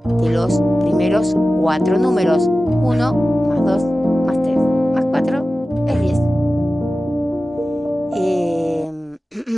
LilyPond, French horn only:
\new Staff \with { instrumentName = "French horn" } { \time 3/4 \key bes \major \tempo 4 = 60 bes8 d'8 ees'4 ges'8 f'8 | ees'8 d'8 c'2 | d'2. | }